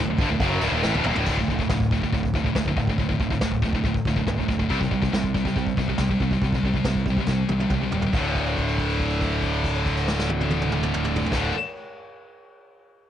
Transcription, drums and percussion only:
0.18 kick, crash
0.40 kick, crash
0.61 crash
0.83 snare
0.94 high tom
1.04 mid tom
1.16 floor tom
1.26 kick, crash
1.38 kick
1.48 kick
1.59 kick
1.70 kick, snare
1.80 kick
1.91 kick
2.02 kick
2.12 kick, open hi-hat
2.23 kick
2.34 kick
2.45 kick
2.55 kick, snare
2.66 kick
2.77 kick
2.87 kick
2.97 kick, open hi-hat
3.09 kick
3.20 kick
3.30 kick
3.41 kick, snare
3.51 kick
3.62 kick
3.73 kick
3.84 kick, open hi-hat
3.94 kick
4.05 kick
4.16 kick
4.27 kick, snare
4.38 kick
4.49 kick
4.59 kick
4.70 kick, open hi-hat
4.81 kick
4.92 kick
5.03 kick
5.13 kick, snare
5.24 kick
5.35 kick
5.45 kick
5.56 kick, open hi-hat
5.67 kick
5.77 kick
5.88 kick
5.98 kick, snare, open hi-hat
6.09 kick
6.20 kick
6.31 kick
6.42 kick, open hi-hat
6.52 kick
6.63 kick
6.74 kick
6.84 kick, snare, open hi-hat
6.95 kick
7.06 kick
7.17 kick
7.26 kick, snare
7.49 high tom
7.60 high tom
7.70 kick, mid tom
7.92 floor tom
8.02 floor tom
8.13 kick, crash
8.35 kick, crash
8.46 crash
8.57 kick, crash
8.68 crash
8.78 kick, crash
8.89 crash
8.99 kick, crash
9.10 crash
9.21 kick, crash
9.31 crash
9.42 kick, crash
9.52 crash
9.64 kick, crash
9.75 crash
9.86 kick, crash
9.97 crash
10.08 snare
10.19 snare
10.29 high tom
10.40 high tom
10.50 high tom
10.61 mid tom
10.72 mid tom
10.83 mid tom
10.94 mid tom
11.04 mid tom
11.16 floor tom
11.26 floor tom
11.32 kick, snare, crash

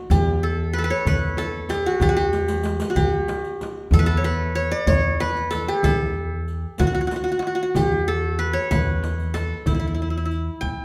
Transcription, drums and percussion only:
0.10 riq, darbuka dum, frame drum
0.75 riq
1.06 riq, frame drum, darbuka dum
1.37 riq, darbuka tek, frame drum
1.55 darbuka ka
1.69 riq, darbuka tek, frame drum
2.01 riq, frame drum, darbuka dum
2.33 riq, darbuka tek
2.48 riq, darbuka ka
2.63 riq, darbuka tek
2.80 riq, darbuka ka
2.96 riq, frame drum, darbuka dum
3.28 riq, darbuka tek, frame drum
3.44 riq, darbuka ka
3.61 riq, darbuka tek, frame drum
3.92 riq, frame drum, darbuka dum
4.57 riq
4.87 riq, frame drum, darbuka dum
5.20 riq, darbuka tek, frame drum
5.36 riq, darbuka ka
5.52 riq, darbuka tek, frame drum
5.84 riq, darbuka dum, frame drum
6.48 riq
6.78 riq, frame drum, darbuka dum
7.11 riq, darbuka tek, frame drum
7.27 riq, darbuka ka
7.42 darbuka tek
7.75 riq, darbuka dum, frame drum
8.40 riq
8.71 riq, darbuka dum, frame drum
9.03 riq, darbuka tek, frame drum
9.19 riq, darbuka ka
9.35 riq, darbuka tek, frame drum
9.66 riq, frame drum, darbuka dum
9.99 darbuka ka
10.31 riq, darbuka ka
10.62 frame drum

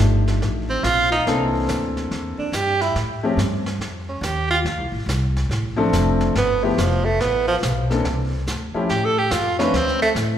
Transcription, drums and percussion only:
0.00 snare
0.27 snare
0.42 brush sweep, snare
0.84 snare, hi-hat pedal
1.12 snare
1.27 brush sweep, snare
1.69 snare, hi-hat pedal
1.97 snare
2.11 brush sweep, snare
2.53 snare, hi-hat pedal
2.81 snare
2.96 brush sweep, snare
3.38 snare, hi-hat pedal
3.66 snare
3.81 brush sweep, snare
4.23 snare, hi-hat pedal
4.66 brush sweep, snare
5.09 snare, hi-hat pedal
5.37 snare
5.51 brush sweep, snare
5.93 snare, hi-hat pedal
6.21 snare
6.35 brush sweep, snare
6.78 snare, hi-hat pedal
7.20 brush sweep, snare
7.63 snare, hi-hat pedal
7.91 snare
8.05 brush sweep, snare
8.47 snare, hi-hat pedal
8.89 brush sweep, snare
9.31 snare, hi-hat pedal
9.60 snare
9.74 brush sweep, snare
9.88 snare
10.02 snare
10.16 snare, hi-hat pedal

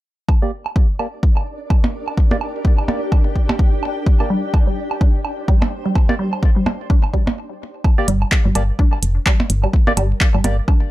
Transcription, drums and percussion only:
0.29 kick, low woodblock
0.66 low woodblock
0.76 kick
0.99 low woodblock
1.23 kick
1.37 low woodblock
1.70 kick, low woodblock
1.84 percussion blips
2.08 low woodblock
2.17 kick
2.31 percussion blips
2.41 low woodblock
2.65 kick
2.78 low woodblock
2.88 percussion blips
3.12 kick, low woodblock
3.36 kick
3.49 percussion blips, low woodblock
3.59 kick
3.83 low woodblock
4.06 kick
4.20 low woodblock
4.54 kick, low woodblock
4.91 low woodblock
5.01 kick
5.25 low woodblock
5.48 kick
5.62 percussion blips, low woodblock
5.95 kick, low woodblock
6.09 percussion blips
6.33 low woodblock
6.43 kick
6.66 percussion blips, low woodblock
6.90 kick
7.04 low woodblock
7.14 kick
7.27 percussion blips
7.84 kick, low woodblock
8.08 closed hi-hat
8.22 low woodblock
8.32 kick, clap
8.55 closed hi-hat, low woodblock
8.79 kick
8.93 low woodblock
9.03 closed hi-hat
9.26 kick, clap, low woodblock
9.40 percussion blips
9.50 closed hi-hat
9.64 low woodblock
9.73 kick
9.87 percussion blips
9.97 closed hi-hat, low woodblock
10.21 kick, clap
10.35 low woodblock
10.44 closed hi-hat, percussion blips
10.68 kick, low woodblock

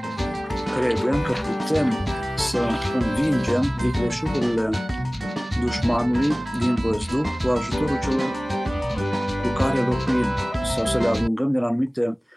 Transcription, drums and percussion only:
0.04 closed hi-hat, low conga, low agogo
0.10 shekere
0.18 kick, closed hi-hat, high conga, low agogo, shekere
0.27 low conga
0.34 closed hi-hat, shekere
0.50 kick, closed hi-hat, low conga, low agogo
0.56 shekere
0.66 snare, closed hi-hat, high conga
0.73 low conga
0.81 closed hi-hat, low agogo
0.96 closed hi-hat, low conga, low agogo, shekere
1.13 kick, closed hi-hat, high conga
1.21 low conga
1.28 closed hi-hat, low agogo
1.35 shekere
1.44 closed hi-hat
1.52 shekere
1.60 snare, closed hi-hat, high conga, low agogo
1.67 low conga, shekere
1.75 closed hi-hat, shekere
1.91 closed hi-hat, low conga, low agogo
2.06 kick, closed hi-hat, high conga, low agogo, shekere
2.15 low conga
2.23 closed hi-hat
2.38 kick, closed hi-hat, low agogo
2.45 shekere
2.54 snare, closed hi-hat, high conga
2.62 low conga
2.69 closed hi-hat, low agogo
2.84 snare, closed hi-hat, low conga, low agogo, shekere
3.01 kick, closed hi-hat, high conga
3.08 low conga
3.17 closed hi-hat, low agogo
3.23 shekere
3.32 closed hi-hat, low conga
3.39 shekere
3.48 snare, closed hi-hat, high conga, low agogo
3.55 low conga, shekere
3.63 closed hi-hat, shekere
3.79 closed hi-hat, low conga, low agogo
3.94 kick, closed hi-hat, high conga, low agogo, shekere
4.05 low conga
4.10 closed hi-hat, shekere
4.26 kick, closed hi-hat, low conga, low agogo
4.34 shekere
4.41 snare, closed hi-hat, high conga
4.51 low conga
4.57 closed hi-hat, low agogo
4.73 closed hi-hat, low conga, low agogo, shekere
4.89 kick, closed hi-hat, high conga
4.97 low conga
5.05 closed hi-hat, low agogo
5.13 shekere
5.20 closed hi-hat, low conga
5.28 shekere
5.36 snare, closed hi-hat, high conga, low agogo
5.44 low conga, shekere
5.51 closed hi-hat, shekere
5.67 closed hi-hat, low conga, low agogo
5.82 kick, closed hi-hat, high conga, low agogo, shekere
5.91 low conga
5.99 closed hi-hat
6.14 kick, closed hi-hat, low conga, low agogo
6.22 shekere
6.30 snare, closed hi-hat, high conga, low conga
6.39 low conga
6.46 closed hi-hat, low conga, low agogo
6.54 shekere
6.61 closed hi-hat, low conga, low agogo, shekere
6.77 kick, closed hi-hat, high conga
6.85 low conga
6.93 closed hi-hat, high conga, low agogo
7.01 shekere
7.09 closed hi-hat, high conga, shekere
7.25 snare, closed hi-hat, high conga, low agogo
7.32 shekere
7.40 kick, closed hi-hat, low conga, shekere
7.56 closed hi-hat, low conga, low agogo
7.64 shekere
7.71 kick, closed hi-hat, high conga, low agogo, shekere
7.80 low conga
7.87 closed hi-hat
8.03 kick, closed hi-hat, low conga, low agogo
8.11 shekere
8.18 snare, closed hi-hat, high conga
8.27 low conga
8.34 closed hi-hat, low agogo
8.49 closed hi-hat, low conga, low agogo, shekere
8.65 kick, closed hi-hat, high conga
8.73 low conga
8.82 closed hi-hat, low agogo
8.90 shekere
8.96 closed hi-hat, low conga
9.05 shekere
9.13 snare, closed hi-hat, high conga, low agogo
9.21 low conga, shekere
9.28 closed hi-hat, shekere
9.44 closed hi-hat, low conga, low agogo
9.60 kick, closed hi-hat, high conga, low agogo, shekere
9.69 low conga
9.76 closed hi-hat, shekere
9.91 kick, closed hi-hat, low conga, low agogo
10.00 shekere
10.07 snare, closed hi-hat, high conga
10.17 low conga
10.23 closed hi-hat, low agogo
10.37 snare, closed hi-hat, low conga, low agogo, shekere
10.54 kick, closed hi-hat, high conga
10.62 low conga
10.70 closed hi-hat, low agogo
10.77 shekere
10.86 closed hi-hat, low conga
10.93 shekere
11.01 snare, closed hi-hat, high conga, low agogo
11.08 low conga, shekere
11.14 closed hi-hat, shekere

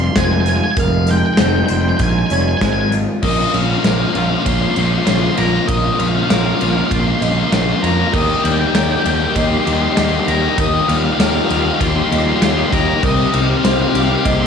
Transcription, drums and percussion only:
0.16 kick, snare, closed hi-hat
0.46 closed hi-hat
0.77 kick, closed hi-hat
1.07 closed hi-hat
1.37 snare, closed hi-hat
1.68 closed hi-hat
1.99 kick, closed hi-hat
2.30 closed hi-hat
2.61 kick, snare, closed hi-hat
2.92 closed hi-hat
3.23 kick, crash
3.54 ride
3.84 snare, ride
4.15 ride
4.46 kick, ride
4.76 ride
5.07 snare, ride
5.37 ride
5.69 kick, ride
6.00 ride
6.30 snare, ride
6.61 ride
6.91 kick, ride
7.22 ride
7.52 snare, ride
7.84 ride
8.14 kick, crash
8.45 ride
8.75 snare, ride
9.06 ride
9.36 kick, ride
9.67 ride
9.97 snare, ride
10.28 ride
10.58 kick, ride
10.89 ride
11.20 snare, ride
11.50 ride
11.81 kick, ride
12.12 ride
12.42 snare, ride
12.73 kick, ride
13.03 kick, crash
13.33 ride
13.65 snare, ride
13.95 ride
14.25 kick, ride

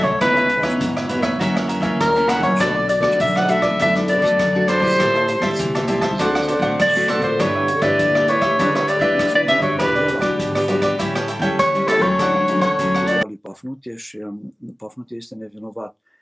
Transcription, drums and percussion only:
0.03 kick, closed hi-hat
0.21 kick, cross-stick, closed hi-hat
0.37 closed hi-hat
0.50 closed hi-hat
0.63 kick, cross-stick, closed hi-hat
0.81 kick, closed hi-hat
0.97 cross-stick, closed hi-hat
1.09 closed hi-hat
1.23 kick, cross-stick, closed hi-hat
1.41 kick, closed hi-hat
1.57 cross-stick, closed hi-hat
1.69 closed hi-hat
1.83 kick, closed hi-hat
2.00 kick, cross-stick, closed hi-hat
2.16 closed hi-hat
2.29 cross-stick, closed hi-hat
2.43 kick, closed hi-hat
2.60 kick, cross-stick, closed hi-hat
2.89 closed hi-hat
3.03 kick, cross-stick, closed hi-hat
3.20 kick, closed hi-hat
3.36 cross-stick
3.49 closed hi-hat
3.62 kick, cross-stick, closed hi-hat
3.80 kick, closed hi-hat
3.95 cross-stick, closed hi-hat
4.08 closed hi-hat
4.22 kick, closed hi-hat
4.39 kick, cross-stick, closed hi-hat
4.68 cross-stick, closed hi-hat
4.82 kick, closed hi-hat
5.00 kick, cross-stick, closed hi-hat
5.15 closed hi-hat
5.28 closed hi-hat
5.42 kick, cross-stick, closed hi-hat
5.59 kick, closed hi-hat
5.75 cross-stick, closed hi-hat
5.88 closed hi-hat
6.02 kick, cross-stick, closed hi-hat
6.19 kick, closed hi-hat
6.35 cross-stick, closed hi-hat
6.48 closed hi-hat
6.62 kick, closed hi-hat
6.80 kick, cross-stick, closed hi-hat
6.96 closed hi-hat
7.08 cross-stick, closed hi-hat
7.22 kick, closed hi-hat
7.39 kick, cross-stick, closed hi-hat
7.68 closed hi-hat
7.82 kick, cross-stick, closed hi-hat
7.99 kick, closed hi-hat
8.15 cross-stick
8.28 closed hi-hat
8.42 kick, cross-stick, closed hi-hat
8.59 kick, closed hi-hat
8.75 cross-stick, closed hi-hat
8.88 closed hi-hat
9.02 kick, closed hi-hat
9.19 kick, cross-stick, closed hi-hat
9.48 cross-stick, closed hi-hat
9.62 kick, closed hi-hat
9.79 kick, cross-stick, closed hi-hat
9.96 closed hi-hat
10.08 closed hi-hat
10.22 kick, cross-stick, closed hi-hat
10.39 kick, closed hi-hat
10.55 cross-stick, closed hi-hat
10.68 closed hi-hat
10.82 kick, cross-stick, closed hi-hat
10.99 kick, closed hi-hat
11.15 cross-stick, closed hi-hat
11.28 closed hi-hat
11.42 kick, closed hi-hat
11.59 kick, cross-stick, closed hi-hat
11.75 closed hi-hat
11.88 cross-stick, closed hi-hat
12.02 kick, closed hi-hat
12.19 kick, cross-stick, closed hi-hat
12.48 closed hi-hat
12.62 kick, cross-stick, closed hi-hat
12.79 kick, closed hi-hat
12.95 cross-stick
13.07 closed hi-hat

